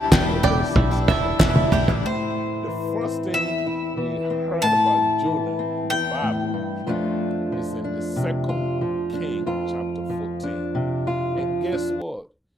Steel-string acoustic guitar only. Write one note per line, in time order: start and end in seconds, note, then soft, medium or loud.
2.03 3.33 A2 medium
2.03 3.65 E4 soft
2.68 3.96 E3 soft
3.01 4.30 C4 soft
3.34 4.62 E2 medium
3.67 4.62 E4 soft
3.97 4.58 E3 soft
4.30 5.58 C4 soft
4.63 5.91 A2 medium
4.63 6.89 E4 soft
5.26 6.84 E3 soft
5.59 6.88 C4 soft
5.91 6.53 E2 soft
6.22 6.55 A2 soft
6.54 6.86 G2 soft
6.87 9.41 F2 medium
6.87 7.52 F3 soft
6.87 10.38 A3 medium
6.87 7.84 D4 medium
6.87 8.48 F4 medium
7.52 8.80 F3 soft
7.84 9.12 D4 soft
8.16 8.81 C3 soft
8.49 9.42 F4 medium
8.81 9.42 F3 soft
9.14 9.42 D4 soft
9.46 12.00 F2 medium
9.46 11.06 F4 medium
10.10 11.37 F3 soft
10.43 11.71 D4 soft
10.75 11.39 C3 medium
11.07 11.99 F4 medium
11.38 11.99 F3 soft
11.72 12.00 D4 soft